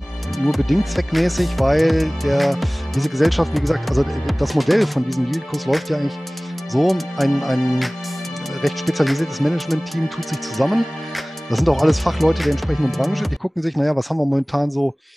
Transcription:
Already playing: 808-style bass A#1, string section F3 A#3 G4 D5
0.23 808-style bass F2, closed hi-hat
0.33 closed hi-hat
0.54 808-style bass A1, kick, closed hi-hat
0.96 808-style bass A#1, kick
1.16 clap, closed hi-hat
1.37 808-style bass A#1, open hi-hat
1.58 808-style bass D2, string section C4 A4, kick, closed hi-hat
1.79 808-style bass D3, closed hi-hat
1.90 808-style bass D2, kick
2.00 closed hi-hat
2.21 closed hi-hat
2.31 808-style bass F3
2.42 clap, closed hi-hat
2.52 closed hi-hat
2.62 808-style bass D2, kick
2.94 808-style bass D3, closed hi-hat
3.04 closed hi-hat
3.25 808-style bass D#2, string section D#3 A#3 G4, kick, closed hi-hat
3.56 808-style bass A#2, kick, closed hi-hat
3.67 closed hi-hat
3.87 808-style bass D#2, kick, closed hi-hat
4.29 808-style bass D2, kick
4.50 snare, closed hi-hat
4.60 snare
4.71 808-style bass D3, snare, closed hi-hat
4.81 snare
4.92 string section F3 C4 A4, closed hi-hat
5.13 closed hi-hat
5.33 closed hi-hat
5.54 closed hi-hat
5.75 clap, closed hi-hat
5.85 closed hi-hat
6.27 closed hi-hat
6.37 closed hi-hat
6.58 string section A#3 G4 D5, closed hi-hat
6.89 closed hi-hat
7.00 closed hi-hat
7.21 closed hi-hat
7.83 clap, closed hi-hat
8.04 open hi-hat
8.25 string section C4 A4, closed hi-hat
8.46 closed hi-hat
8.67 closed hi-hat
8.87 closed hi-hat
9.08 clap, closed hi-hat
9.19 closed hi-hat
9.60 closed hi-hat
9.71 closed hi-hat
9.92 string section D#3 A#3 G4 D5, closed hi-hat
10.23 closed hi-hat
10.33 closed hi-hat
10.54 closed hi-hat
11.16 clap, closed hi-hat
11.37 closed hi-hat
11.58 808-style bass D2, string section F3 C4 A4, kick, closed hi-hat
11.79 808-style bass D3, closed hi-hat
11.90 808-style bass D2, kick
12.00 closed hi-hat
12.21 closed hi-hat
12.42 clap, closed hi-hat
12.52 closed hi-hat
12.62 808-style bass D3, kick
12.94 closed hi-hat
13.04 closed hi-hat
13.25 808-style bass A#1, string section A#3 G4, kick, closed hi-hat

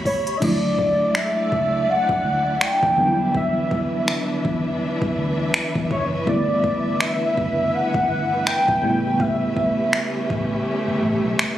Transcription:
Already playing: string section G4 C#5 E5 B5
0.05 soft synth lead C#5, kick, open hi-hat
0.27 closed hi-hat
0.37 tine electric piano D4, soft synth lead E5
0.41 fingered electric bass D2, tine electric piano F3 A3 E4, string section A3 D4 E4 D5 E5, soft synth lead D5, kick, crash
0.48 tine electric piano F#3
0.79 kick
1.15 soft synth lead E5, finger snap
1.52 fingered electric bass C#2, kick
1.90 soft synth lead F#5
2.09 kick
2.25 fingered electric bass D2
2.61 soft synth lead G5, finger snap
2.83 fingered electric bass E2, kick
2.96 fingered electric bass E2, tine electric piano D3 F#3 G3 B3 D4, string section E3 B4
3.06 tine electric piano E4
3.35 soft synth lead E5, kick
3.71 kick
4.08 finger snap
4.45 fingered electric bass E2, kick
5.02 kick
5.18 fingered electric bass D2
5.54 finger snap
5.75 fingered electric bass E2, kick
5.91 fingered electric bass F#1, soft synth lead C#5, kick
6.26 fingered electric bass G1, tine electric piano D3 G3 A3 B3 E4, string section E4, soft synth lead D5, kick
6.64 kick
7.00 soft synth lead E5, finger snap
7.37 fingered electric bass F#1, kick
7.74 soft synth lead F#5
7.94 kick
8.10 fingered electric bass G1
8.47 soft synth lead G5, finger snap
8.68 fingered electric bass B1, kick
8.82 fingered electric bass A1, tine electric piano C#3 G3 A3 B3 E4, string section A3 C#4 G4
9.20 soft synth lead E5, kick
9.57 kick
9.93 finger snap
10.30 fingered electric bass A1, kick
10.88 fingered electric bass G1
11.03 fingered electric bass A1
11.24 fingered electric bass B1
11.39 finger snap

